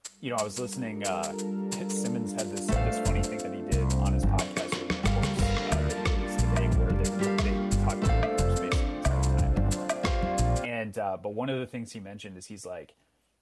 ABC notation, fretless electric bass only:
X:1
M:4/4
L:1/16
Q:"Swing 16ths" 1/4=90
K:Gm
V:1 name="Fretless electric bass" clef=bass
z16 | A,,, z F,,, z3 C,,3 G,,, z4 G,,, z | G,,, z D,, z3 B,,,3 F,,, z4 G,,, z | A,,, z F,,, z3 C,,3 G,,, z4 B,,, z |]